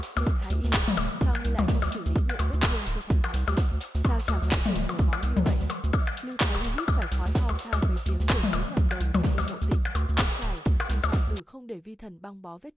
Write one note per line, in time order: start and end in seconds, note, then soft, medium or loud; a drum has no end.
0.03 snare medium
0.03 closed hi-hat medium
0.03 open hi-hat medium
0.17 0.24 D2 loud
0.17 snare soft
0.17 open hi-hat soft
0.17 percussion blips medium
0.17 shaker medium
0.27 kick loud
0.27 closed hi-hat medium
0.27 shaker soft
0.41 snare soft
0.50 0.61 D2 loud
0.50 closed hi-hat medium
0.50 open hi-hat medium
0.64 0.75 D2 medium
0.64 snare soft
0.64 shaker medium
0.74 0.84 D1 medium
0.74 kick loud
0.74 snare loud
0.74 clap loud
0.74 closed hi-hat medium
0.74 percussion blips soft
0.74 shaker soft
0.88 snare soft
0.88 mid tom loud
0.97 1.08 D1 loud
0.97 closed hi-hat medium
0.97 open hi-hat medium
0.97 percussion blips medium
1.11 shaker medium
1.21 1.32 D2 loud
1.21 kick loud
1.21 closed hi-hat medium
1.21 shaker soft
1.35 closed hi-hat soft
1.35 percussion blips medium
1.45 1.55 C2 loud
1.45 closed hi-hat medium
1.45 open hi-hat medium
1.59 1.66 D2 medium
1.59 mid tom medium
1.59 percussion blips soft
1.59 shaker medium
1.68 kick loud
1.68 snare loud
1.68 closed hi-hat medium
1.68 shaker soft
1.82 1.90 D2 medium
1.82 snare medium
1.82 percussion blips medium
1.92 closed hi-hat medium
1.92 open hi-hat loud
2.06 2.13 D2 loud
2.06 open hi-hat soft
2.06 shaker medium
2.15 kick loud
2.15 closed hi-hat medium
2.15 shaker soft
2.29 percussion blips medium
2.39 2.50 D2 loud
2.39 closed hi-hat medium
2.39 open hi-hat medium
2.39 percussion blips soft
2.53 2.64 D2 medium
2.53 shaker medium
2.62 2.73 D1 medium
2.62 kick loud
2.62 snare loud
2.62 clap loud
2.62 closed hi-hat medium
2.62 percussion blips medium
2.62 shaker soft
2.86 2.97 D1 loud
2.86 closed hi-hat medium
2.86 open hi-hat medium
3.01 shaker medium
3.10 3.21 D2 loud
3.10 kick loud
3.10 closed hi-hat medium
3.10 shaker soft
3.24 percussion blips medium
3.24 percussion blips soft
3.34 3.44 C2 loud
3.34 snare soft
3.34 closed hi-hat medium
3.34 open hi-hat loud
3.47 3.55 D2 medium
3.47 snare soft
3.47 percussion blips medium
3.47 shaker medium
3.57 kick loud
3.57 snare loud
3.57 closed hi-hat medium
3.57 shaker soft
3.71 3.79 D2 medium
3.80 snare soft
3.80 closed hi-hat medium
3.80 open hi-hat loud
3.95 4.02 D2 loud
3.95 snare soft
3.95 open hi-hat soft
3.95 shaker soft
4.04 kick loud
4.04 closed hi-hat medium
4.04 percussion blips soft
4.04 shaker soft
4.18 snare soft
4.28 4.39 D2 loud
4.28 closed hi-hat medium
4.28 open hi-hat medium
4.28 percussion blips medium
4.42 4.53 D2 loud
4.42 snare soft
4.42 shaker medium
4.52 4.62 D1 medium
4.52 kick loud
4.52 snare loud
4.52 clap loud
4.52 closed hi-hat medium
4.52 shaker soft
4.66 snare soft
4.66 mid tom loud
4.75 4.86 D1 loud
4.75 closed hi-hat medium
4.75 open hi-hat loud
4.89 percussion blips soft
4.89 shaker medium
4.99 5.10 D2 loud
4.99 kick loud
4.99 closed hi-hat medium
4.99 shaker soft
5.13 closed hi-hat soft
5.13 percussion blips medium
5.23 5.33 C2 loud
5.23 closed hi-hat medium
5.23 open hi-hat medium
5.37 5.44 D2 medium
5.37 mid tom medium
5.37 shaker soft
5.46 kick loud
5.46 snare loud
5.46 closed hi-hat medium
5.46 shaker soft
5.60 5.67 D2 medium
5.60 snare medium
5.69 closed hi-hat medium
5.69 open hi-hat loud
5.69 percussion blips soft
5.84 5.91 D2 loud
5.84 open hi-hat soft
5.84 shaker soft
5.93 kick loud
5.93 closed hi-hat medium
5.93 percussion blips medium
5.93 shaker soft
6.07 percussion blips medium
6.17 closed hi-hat medium
6.17 open hi-hat medium
6.31 shaker soft
6.40 kick loud
6.40 snare loud
6.40 clap loud
6.40 closed hi-hat loud
6.40 shaker soft
6.55 6.62 D1 loud
6.55 percussion blips soft
6.64 6.75 D1 medium
6.64 closed hi-hat medium
6.64 open hi-hat medium
6.78 percussion blips medium
6.78 shaker medium
6.88 6.99 D2 loud
6.88 kick loud
6.88 closed hi-hat medium
6.88 percussion blips medium
6.88 shaker soft
7.02 percussion blips medium
7.11 7.22 C2 medium
7.11 snare medium
7.11 closed hi-hat medium
7.11 open hi-hat medium
7.25 7.33 D2 medium
7.25 snare soft
7.25 shaker medium
7.35 kick loud
7.35 snare loud
7.35 closed hi-hat medium
7.35 shaker soft
7.49 7.56 D2 medium
7.49 percussion blips soft
7.59 snare soft
7.59 closed hi-hat medium
7.59 open hi-hat medium
7.73 7.80 D2 loud
7.73 snare soft
7.73 open hi-hat soft
7.73 percussion blips medium
7.73 shaker soft
7.82 kick loud
7.82 closed hi-hat medium
7.82 shaker soft
7.96 snare soft
8.06 8.17 D2 loud
8.06 closed hi-hat medium
8.06 open hi-hat medium
8.20 8.31 D2 loud
8.20 snare soft
8.20 shaker medium
8.29 8.40 D1 medium
8.29 kick loud
8.29 snare loud
8.29 clap loud
8.29 closed hi-hat medium
8.29 percussion blips soft
8.29 shaker soft
8.43 snare soft
8.43 mid tom medium
8.53 8.64 D1 loud
8.53 closed hi-hat medium
8.53 open hi-hat medium
8.53 percussion blips medium
8.67 shaker medium
8.77 8.87 D2 loud
8.77 kick loud
8.77 closed hi-hat loud
8.77 shaker soft
8.91 closed hi-hat soft
8.91 percussion blips medium
9.00 9.11 C2 loud
9.00 closed hi-hat medium
9.00 open hi-hat medium
9.14 9.22 D2 medium
9.14 mid tom medium
9.14 percussion blips soft
9.14 shaker medium
9.24 kick loud
9.24 snare loud
9.24 closed hi-hat medium
9.24 shaker soft
9.38 9.45 D2 medium
9.38 snare medium
9.38 percussion blips medium
9.48 closed hi-hat medium
9.48 open hi-hat medium
9.62 9.69 D2 loud
9.62 open hi-hat soft
9.62 shaker medium
9.71 kick loud
9.71 closed hi-hat medium
9.71 shaker soft
9.85 percussion blips medium
9.95 10.06 D2 loud
9.95 closed hi-hat medium
9.95 open hi-hat medium
9.95 percussion blips soft
10.09 10.20 D2 medium
10.09 shaker medium
10.18 10.29 D1 medium
10.18 kick loud
10.18 snare loud
10.18 clap loud
10.18 closed hi-hat medium
10.18 percussion blips medium
10.18 shaker soft
10.42 10.53 D1 loud
10.42 closed hi-hat medium
10.42 open hi-hat medium
10.56 shaker medium
10.65 10.76 D2 loud
10.65 kick loud
10.65 closed hi-hat medium
10.65 shaker soft
10.80 percussion blips medium
10.80 percussion blips soft
10.89 11.00 C2 loud
10.89 snare soft
10.89 closed hi-hat medium
10.89 open hi-hat medium
11.03 11.11 D2 medium
11.03 snare soft
11.03 percussion blips medium
11.03 shaker medium
11.12 kick loud
11.12 snare loud
11.12 closed hi-hat medium
11.12 shaker soft
11.27 11.35 D2 medium
11.36 closed hi-hat medium